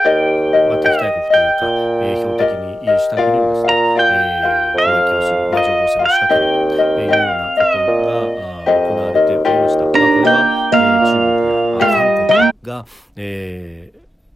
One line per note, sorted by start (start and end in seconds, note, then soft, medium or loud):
0.00 0.88 G5 medium
0.05 1.07 D#2 medium
0.05 0.53 G4 medium
0.05 0.53 A#4 medium
0.05 0.53 D5 medium
0.05 0.52 D#5 medium
0.53 0.83 G4 soft
0.53 0.83 A#4 soft
0.53 0.83 D#5 medium
0.84 1.31 G4 soft
0.84 1.31 A#4 medium
0.84 1.29 D#5 medium
1.30 2.38 G4 soft
1.30 2.39 A#4 soft
1.30 2.40 D#5 soft
1.30 2.37 G5 medium
1.62 2.50 A#2 medium
2.39 2.88 G4 medium
2.39 2.87 A#4 medium
2.39 2.88 D5 medium
2.39 2.86 D#5 medium
2.87 3.16 G4 soft
2.87 3.17 A#4 medium
2.87 3.18 D#5 soft
3.17 4.20 A#2 medium
3.17 3.66 F4 medium
3.17 3.64 A#4 medium
3.17 3.66 D5 medium
3.17 3.63 F5 medium
3.64 3.95 F4 soft
3.64 3.96 A#4 soft
3.64 3.96 F5 soft
3.69 3.99 A#5 medium
3.95 4.44 F4 soft
3.95 4.43 A#4 medium
3.95 4.44 D5 medium
3.95 4.42 F5 medium
3.95 4.79 G5 medium
4.43 5.51 F4 soft
4.43 5.52 A#4 soft
4.43 5.52 F5 soft
4.74 5.76 F2 medium
4.74 5.57 F5 medium
5.52 6.00 F4 medium
5.52 5.99 A#4 medium
5.52 5.98 F5 medium
5.57 6.05 D#5 medium
5.99 6.30 F4 soft
5.99 6.29 A#4 soft
5.99 6.30 F5 soft
6.06 7.13 G5 medium
6.29 7.19 D#2 medium
6.29 6.79 C4 medium
6.29 6.79 G4 medium
6.29 6.78 A#4 medium
6.29 6.77 D#5 medium
6.78 7.08 C4 soft
6.78 7.09 A#4 soft
6.78 7.09 D#5 soft
7.08 7.58 C4 soft
7.08 7.57 G4 soft
7.08 7.57 A#4 medium
7.08 7.56 D#5 medium
7.13 7.31 F#5 medium
7.31 7.61 F5 medium
7.57 8.66 C4 soft
7.57 8.67 A#4 soft
7.57 8.68 D#5 soft
7.57 9.12 D#5 medium
7.88 8.39 A#2 medium
8.66 9.10 F2 medium
8.66 9.15 C4 medium
8.66 9.14 G4 medium
8.66 9.15 A#4 medium
8.66 9.14 D#5 medium
9.14 9.42 D#2 medium
9.14 9.45 C4 soft
9.14 9.44 A#4 soft
9.14 9.45 D#5 medium
9.45 10.46 D#2 medium
9.45 9.93 F4 medium
9.45 9.93 G4 medium
9.45 9.93 A#4 medium
9.45 9.94 D#5 loud
9.94 10.22 D4 medium
9.94 10.23 F4 soft
9.94 10.23 A#4 soft
9.94 10.25 A#5 medium
10.23 10.69 A#3 medium
10.23 10.72 F4 soft
10.23 10.71 G4 soft
10.23 10.71 A#4 medium
10.23 10.71 D#5 medium
10.27 10.74 G5 medium
10.72 11.76 A#3 medium
10.72 11.80 F4 soft
10.72 11.81 A#4 soft
10.72 11.81 D#5 soft
10.72 11.84 F5 medium
11.01 11.89 A#2 medium
11.80 11.98 G#3 medium
11.80 12.28 F4 medium
11.80 12.28 G4 medium
11.80 12.29 A#4 medium
11.80 12.28 D#5 medium
11.80 12.01 E5 medium
11.98 12.25 G3 medium
11.98 12.30 D#5 medium
12.29 12.52 A#3 medium
12.29 12.52 F4 soft
12.29 12.52 A#4 soft
12.29 12.52 D#5 soft
12.29 12.52 G5 medium